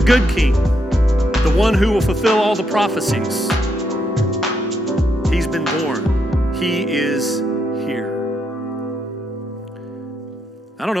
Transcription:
Already playing: A2 G3 A3 C4 D4 E4 G4 B4
0.00 A1, cabasa
0.11 clap, cabasa
0.27 djembe tone
0.38 A1, djembe slap, cabasa
0.53 G3 C4 D4, djembe bass, cabasa
0.65 kick, djembe slap, cabasa
0.90 A1 G3 C4 E4, kick, djembe slap, djembe tone, cabasa
1.08 cabasa
1.19 djembe slap, cabasa
1.34 A1, clap, djembe slap, djembe tone
1.47 cabasa
1.63 cabasa
1.72 G3 C4, kick, cabasa
1.76 E4
2.00 kick, mid tom, cabasa
2.17 cabasa
2.27 clap, cabasa
2.48 F#4
2.55 cabasa
2.69 G3 C4 D4, cabasa
2.82 cabasa
3.07 G3 C4 E4, mid tom, cabasa
3.24 cabasa
3.36 cabasa
3.51 kick, clap
3.63 cabasa
3.79 cabasa
3.88 G3 C4, cabasa
3.92 E4
4.17 mid tom, cabasa
4.33 cabasa
4.44 clap, cabasa
4.71 cabasa
4.86 G3 C4 D4, cabasa
4.98 kick, cabasa
5.23 G3 C4 E4, kick, cabasa
5.41 cabasa
5.52 cabasa
5.67 clap
5.79 cabasa
5.95 cabasa
6.03 A2 G3 C4, kick
6.09 E4
6.16 A3
6.23 C4
6.30 G3 C4 G4, kick
6.36 E4 B4

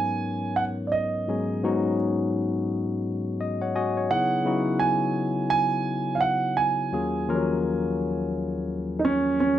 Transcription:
Already playing: G#2 F#3 B3 C#4 D#4 A#4 C#5 G#5
0.56 F#5
0.87 D5
0.92 D#5
1.28 G#2 F#3 B3 C#4 D#4 G#4
1.64 G#2 F#3 B3 C#4 D#4 F#4
3.41 D#5
3.62 C#5 F#5
3.75 F#4 D#5 G#5
3.97 C#5
4.10 C#3 F#3 B3 D#4 E4 G#4 F#5
4.45 C#3 F#3 B3 D#4 E4 F#4
4.79 G#5
5.50 G#5
6.15 F5
6.21 F#5
6.57 G#5
6.92 D#2 F#3 A#3 C#4 F4 G#4
7.28 D#2 F3 A#3 C#4 F4 A#4
7.35 F#3
8.99 D#4
9.05 C#4
9.40 C#4

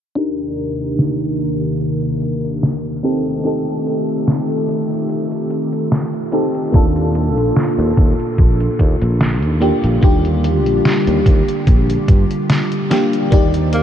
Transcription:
0.15 D#2 C3 D#3 A#3 D4 D#4 G4 A#4, closed hi-hat
0.39 closed hi-hat
0.57 closed hi-hat
0.80 closed hi-hat
0.99 snare, closed hi-hat
1.21 closed hi-hat
1.39 closed hi-hat
1.61 closed hi-hat
1.81 closed hi-hat
2.03 closed hi-hat
2.22 closed hi-hat
2.44 closed hi-hat
2.63 snare, closed hi-hat
2.85 closed hi-hat
3.03 D#3 A3 C4 D#4 F4 G4 A4, closed hi-hat
3.26 closed hi-hat
3.44 C4 D#4 G4 A4, closed hi-hat
3.68 closed hi-hat
3.87 closed hi-hat
4.09 closed hi-hat
4.28 snare, closed hi-hat
4.50 closed hi-hat
4.69 closed hi-hat
4.91 closed hi-hat
5.09 closed hi-hat
5.32 closed hi-hat
5.50 closed hi-hat
5.73 closed hi-hat
5.92 snare, closed hi-hat
6.13 closed hi-hat
6.32 C4 D#4 G4 A4, closed hi-hat
6.55 closed hi-hat
6.72 D#2 A#2 A#3 D4 F4 A4, kick, closed hi-hat
6.96 closed hi-hat
7.15 closed hi-hat
7.37 A#1, closed hi-hat
7.56 snare, closed hi-hat
7.78 D#2, closed hi-hat
7.97 D#2, kick, closed hi-hat
8.20 closed hi-hat
8.38 A#1, kick, closed hi-hat
8.60 closed hi-hat
8.79 D#2, kick, closed hi-hat
9.02 A#1, closed hi-hat
9.21 snare, closed hi-hat
9.43 D#2, closed hi-hat
9.61 D3 G3 A#3 D4 F4 G4, closed hi-hat
9.84 A#1, closed hi-hat
10.01 D#2 A#3 D4 F4 G4, kick, closed hi-hat
10.25 closed hi-hat
10.44 closed hi-hat
10.66 A#1, closed hi-hat
10.85 snare, closed hi-hat
11.07 D#2, closed hi-hat
11.26 D#2 G4, kick, closed hi-hat
11.49 closed hi-hat
11.67 A#1, kick, closed hi-hat
11.90 closed hi-hat
12.08 G2, kick, closed hi-hat
12.31 closed hi-hat
12.50 snare, closed hi-hat
12.72 closed hi-hat
12.90 A#3 D4 F4 G4, snare, closed hi-hat
13.13 closed hi-hat
13.30 D#2 D#3 A#3 D#4 G4 C5 D5 A#5, kick, closed hi-hat
13.54 closed hi-hat
13.73 A#3, closed hi-hat

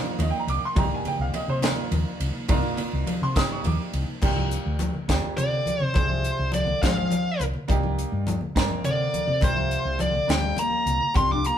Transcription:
Already playing: D#3 F3 A#3 D4 D#4 F4
0.19 D#2 D#5, ride, high conga, low conga
0.30 G5
0.39 A#5
0.47 C2 D6, ride
0.65 C6
0.75 C2 A#3 D4 D#4 G4 A#5, kick, ride, muted conga, high conga
0.92 G#5, low conga
1.05 G5, muted fretless electric bass stroke, ride, low conga
1.19 C2 F5
1.34 D#5, ride, high conga
1.48 C3 C5
1.62 A#3 D4 D#4 F4, snare, ride, muted conga
1.91 D#2, ride, high conga, low conga
2.20 C2, ride
2.49 C2 A#3 D4 D#4 F4, kick, ride, muted conga, high conga
2.77 muted fretless electric bass stroke, ride, low conga
2.93 C2
3.07 ride, high conga
3.22 C3 C6
3.35 A#3 D4 D#4 G4 D#6, kick, snare, ride, muted conga, low conga
3.52 C#6
3.64 D#2 D6, ride, high conga, low conga
3.93 C2, ride
4.22 C2 A#3 D4 F4 G4, kick, crash, muted conga
4.36 high conga
4.51 closed hi-hat
4.66 D2
4.79 closed hi-hat, muted conga, high conga
4.94 low conga
5.08 D2 A#3 D4 F4 G4, kick, snare, closed hi-hat
5.23 high conga
5.37 C3 D3 D5, closed hi-hat, muted conga, low conga
5.66 muted fretless electric bass stroke, closed hi-hat, high conga
5.80 C3 C5, low conga
5.94 C2 C4 D4 F4 G#4 C5, kick, closed hi-hat, muted conga
5.99 C3
6.09 high conga
6.24 closed hi-hat
6.39 C2
6.52 D5, closed hi-hat, muted conga, high conga
6.57 D3
6.67 low conga
6.81 G#1 F3 C4 D4 F4 G#4 F5, kick, snare, closed hi-hat
6.96 high conga
7.11 closed hi-hat, muted conga, low conga
7.40 C2, closed hi-hat, high conga
7.54 low conga
7.68 C2 A#3 D4 D#4 G4, kick, closed hi-hat, muted conga
7.83 high conga
7.99 closed hi-hat
8.12 G2
8.27 closed hi-hat, muted conga, high conga
8.41 low conga
8.55 G2 A#3 C4 D4 A#4, kick, snare, closed hi-hat
8.70 muted fretless electric bass stroke, high conga
8.84 C3 D3 D5, closed hi-hat, muted conga, low conga
9.13 muted fretless electric bass stroke, closed hi-hat, high conga
9.28 C3, low conga
9.41 C2 A#3 D4 F4 G4 C5, kick, closed hi-hat, muted conga
9.45 C3
9.55 high conga
9.71 closed hi-hat
9.85 C2, low conga
9.99 D5, closed hi-hat, muted conga, high conga
10.04 D3
10.13 low conga
10.27 D2 A#3 D4 F4 G4 G5, snare, closed hi-hat
10.31 G3
10.42 high conga, low conga
10.56 A#5, closed hi-hat, muted conga, low conga
10.61 A#3
10.70 high conga
10.85 C2, closed hi-hat, low conga
11.01 low conga
11.14 C2 A#3 D4 F4 G4 C6, kick, closed hi-hat, muted conga
11.19 C4
11.29 D6, high conga
11.33 D4
11.45 A#3 A#5, closed hi-hat

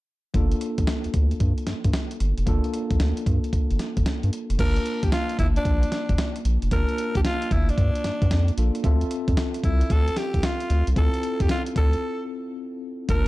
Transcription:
0.34 G1 A#3 D4 F4 A4, kick, closed hi-hat
0.52 closed hi-hat
0.61 closed hi-hat
0.78 A#1, kick, closed hi-hat
0.87 snare, closed hi-hat
1.04 D2, closed hi-hat
1.14 D2, kick, closed hi-hat
1.31 closed hi-hat
1.40 G2, kick, closed hi-hat
1.58 closed hi-hat
1.67 G2, snare, closed hi-hat
1.84 G2, kick, closed hi-hat
1.93 snare, closed hi-hat
2.11 closed hi-hat
2.20 G1, closed hi-hat
2.38 F1, closed hi-hat
2.46 G1 A#3 D4 F4 A4, kick, closed hi-hat
2.64 closed hi-hat
2.74 closed hi-hat
2.91 A#1, kick, closed hi-hat
3.00 D2, snare, closed hi-hat
3.17 closed hi-hat
3.26 G2, kick, closed hi-hat
3.44 closed hi-hat
3.53 kick, closed hi-hat
3.71 G1, closed hi-hat
3.79 snare, closed hi-hat
3.97 G1, kick, closed hi-hat
4.06 snare, closed hi-hat
4.23 G2, closed hi-hat
4.33 closed hi-hat
4.50 F1, closed hi-hat
4.59 G1 A#3 D4 F4 A#4 A5, kick, closed hi-hat, crash
4.76 closed hi-hat
4.86 closed hi-hat
5.03 A#1 G4, kick, closed hi-hat
5.12 F4, snare, closed hi-hat
5.29 closed hi-hat
5.39 G1 E4, kick, closed hi-hat
5.56 D4, closed hi-hat
5.65 A#1, kick, closed hi-hat
5.83 closed hi-hat
5.92 snare, closed hi-hat
6.09 G1, kick, closed hi-hat
6.18 snare, closed hi-hat
6.36 closed hi-hat
6.45 A#1, closed hi-hat
6.62 F1, closed hi-hat
6.71 G1 A#3 D4 F4 A#4 A5, kick, closed hi-hat
6.89 closed hi-hat
6.98 closed hi-hat
7.15 A#1 G4, kick, closed hi-hat
7.25 F4, snare, closed hi-hat
7.42 closed hi-hat
7.51 G1 E4, kick, closed hi-hat
7.69 D4, closed hi-hat
7.78 G2, kick, closed hi-hat
7.95 closed hi-hat
8.04 G2, snare, closed hi-hat
8.22 G2, kick, closed hi-hat
8.31 F2, snare, closed hi-hat
8.48 closed hi-hat
8.57 A#1 A#3 D4 F4 A4, closed hi-hat
8.75 closed hi-hat
8.83 D2 C4 F4 A4 E5, kick, closed hi-hat
9.01 closed hi-hat
9.11 closed hi-hat
9.28 F2, kick, closed hi-hat
9.37 snare, closed hi-hat
9.54 closed hi-hat
9.64 C2 E4, kick, closed hi-hat
9.81 closed hi-hat
9.90 D2 A4, kick, closed hi-hat
10.08 closed hi-hat
10.17 G4, snare, closed hi-hat
10.34 C2, kick, closed hi-hat
10.43 F4, snare, closed hi-hat
10.60 closed hi-hat
10.70 D2, closed hi-hat
10.87 C2, closed hi-hat
10.96 D2 C4 E4 F4 A4, kick, closed hi-hat
11.14 closed hi-hat
11.23 closed hi-hat
11.40 F2 G4, kick, closed hi-hat
11.49 F4, snare, closed hi-hat
11.66 closed hi-hat
11.76 D2 A4, kick, closed hi-hat
11.93 closed hi-hat
13.08 G1 A3 D4 F4 A#4 A5, kick, closed hi-hat
13.15 A#3

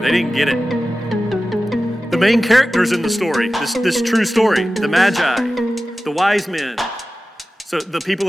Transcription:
Already playing: A#2 D#3 F#3 D#4
0.10 A#3 A#4
0.51 B3 B4
0.71 A#3 A#4
1.11 G#3 G#4
1.32 F#3 F#4
1.52 G#3 G#4
1.72 A#3 A#4
2.13 B3 B4
2.33 A#3 A#4
2.73 A#3 A#4, closed hi-hat
2.94 closed hi-hat
3.04 G#3 G#4
3.14 closed hi-hat
3.34 A#3 A#4, closed hi-hat
3.55 clap, closed hi-hat
3.75 B3 B4, closed hi-hat
3.95 A#3 A#4
4.15 closed hi-hat
4.36 G#3 G#4, closed hi-hat
4.56 F#3 F#4, closed hi-hat
4.76 G#3 G#4, closed hi-hat
4.96 A#3 A#4, open hi-hat
5.17 clap, closed hi-hat
5.37 B3 B4, closed hi-hat
5.57 A#3 A#4
5.77 closed hi-hat
5.98 closed hi-hat
6.18 closed hi-hat
6.38 closed hi-hat
6.58 closed hi-hat
6.79 clap, closed hi-hat
6.99 closed hi-hat
7.40 closed hi-hat
7.60 closed hi-hat
7.80 closed hi-hat
8.01 closed hi-hat

